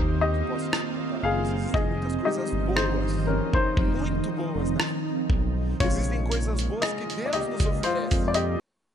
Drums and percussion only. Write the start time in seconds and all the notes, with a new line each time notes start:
0.73 cross-stick
1.74 kick
2.77 cross-stick
3.53 kick
3.77 kick
4.80 cross-stick
5.30 kick
5.80 kick, closed hi-hat
6.32 closed hi-hat
6.59 closed hi-hat
6.82 cross-stick, closed hi-hat
7.10 closed hi-hat
7.33 closed hi-hat
7.60 kick, closed hi-hat
7.83 closed hi-hat
8.11 kick, closed hi-hat
8.34 closed hi-hat